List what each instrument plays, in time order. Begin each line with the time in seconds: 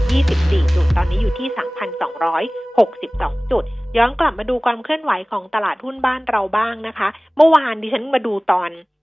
Already playing: synth texture B4
0.09 sub bass D2, ride
0.28 snare, ride
0.68 ride
0.90 kick
1.10 sub bass F#1
3.13 sub bass F#1
4.35 sub bass E1
5.97 sub bass B1
6.59 sub bass E2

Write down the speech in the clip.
24 จุด ตอนนี้อยู่ที่ 3,262 จุด ย้อนกลับมาดูความเคลื่อนไหวของตลาดหุ้นบ้านเราบ้างนะคะ เมื่อวานดิฉันมาดูตอน